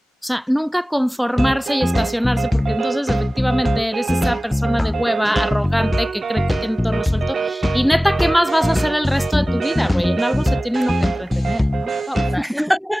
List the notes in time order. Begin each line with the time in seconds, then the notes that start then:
1.38 C#2 G#4 C5 F5, kick, closed hi-hat
1.53 muted clean electric guitar stroke
1.66 G#4 C5 G#5
1.81 F2 G#4 C5 G#5
1.93 G#4 C5 F5, kick, snare, clap, closed hi-hat
2.08 muted clean electric guitar stroke
2.22 C2, muted clean electric guitar stroke
2.37 G#4 C5 F5
2.50 C#2, muted clean electric guitar stroke, kick, closed hi-hat
2.65 G#4 C5 F5
2.79 G#4 C5 F5
2.94 muted clean electric guitar stroke
3.07 C2 G#4 C5 F5, kick, snare, clap, closed hi-hat
3.22 muted clean electric guitar stroke
3.35 C2, muted clean electric guitar stroke
3.50 G#4 C5 F5
3.64 C#2 G#4 C5 F5, kick, closed hi-hat
3.80 muted clean electric guitar stroke
3.92 G#4 C5 G#5
4.08 F2 G#4 C5 G#5
4.21 G#4 C5 F5, kick, snare, clap, closed hi-hat
4.36 muted clean electric guitar stroke
4.50 C#2, muted clean electric guitar stroke
4.65 G#4 C5 F5
4.79 D#2, muted clean electric guitar stroke, kick, closed hi-hat
4.94 G#4 C5 F5
5.07 G#4 C5 F5
5.22 muted clean electric guitar stroke, snare
5.35 G#4 C5 F5, kick, snare, clap, closed hi-hat
5.51 C#2, muted clean electric guitar stroke
5.64 F#1, muted clean electric guitar stroke
5.79 F#4 A#4 D#5
5.92 F#4 A#4 D#5, kick, closed hi-hat
6.08 muted clean electric guitar stroke
6.22 F#4 A#4 F5
6.37 F#1 F#4 A#4 F5
6.50 F#4 A#4 D#5, kick, snare, clap, closed hi-hat
6.65 muted clean electric guitar stroke
6.78 A#1, muted clean electric guitar stroke
6.92 F#4 A#4 D#5
7.06 F1, muted clean electric guitar stroke, kick, closed hi-hat
7.21 F#4 A#4 D#5
7.34 F#4 A#4 D#5
7.50 muted clean electric guitar stroke
7.63 F#1 F#4 A#4 D#5, kick, snare, clap, closed hi-hat
7.78 muted clean electric guitar stroke
7.91 F1, muted clean electric guitar stroke
8.06 F#4 A#4 D#5
8.19 F#1 F#4 A#4 D#5, kick, closed hi-hat
8.35 muted clean electric guitar stroke
8.47 F#4 A#4 F5, open hi-hat
8.62 A#1 F#4 A#4 F5
8.76 F#4 A#4 D#5, kick, snare, clap, closed hi-hat
8.91 muted clean electric guitar stroke
9.04 F#1, muted clean electric guitar stroke, open hi-hat
9.18 F#4 A#4 D#5
9.32 F#2, muted clean electric guitar stroke, kick, closed hi-hat
9.47 F2 F#4 A#4 D#5
9.60 F#4 A#4 D#5, open hi-hat
9.75 D#2, muted clean electric guitar stroke, snare
9.89 F#2, muted clean electric guitar stroke, kick, snare, clap, closed hi-hat
10.04 F2 F#4 A#4 D#5
10.17 F#4 A#4 D#5, open hi-hat
10.33 C2, muted clean electric guitar stroke
10.46 C#2 G#4 C5 F5, kick, closed hi-hat
10.61 muted clean electric guitar stroke
10.74 G#4 C5 G#5, open hi-hat
10.88 F2 G#4 C5 G#5
11.02 G#4 C5 F5, kick, snare, clap, closed hi-hat
11.17 muted clean electric guitar stroke
11.30 C2, muted clean electric guitar stroke, open hi-hat
11.45 G#4 C5 F5
11.59 C#2, muted clean electric guitar stroke, kick, closed hi-hat
11.73 G#4 C5 F5
11.86 G#4 C5 F5, open hi-hat
12.01 muted clean electric guitar stroke
12.15 C2 G#4 C5 F5, kick, snare, clap, closed hi-hat
12.30 muted clean electric guitar stroke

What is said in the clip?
o sea, nunca conformarse y estacionarse, porque entonces efectivamente eres esa persona de hueva, arrogante, que cree que tiene todo resuelto. Y neta, ¿qué más vas a hacer el resto de tu vida, güey? En algo se tiene uno que entretener, ¿no? O sea,